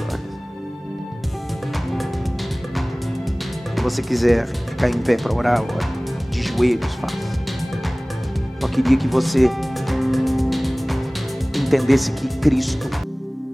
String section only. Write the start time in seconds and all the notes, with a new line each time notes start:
Already playing: E3 C4 A4 A5
1.24 E3 C4 A4 E5
5.31 G5
9.37 E5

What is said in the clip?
olhos. Se você quiser ficar em pé para orar, ore. De joelhos, faça. Só queria que você entendesse que Cristo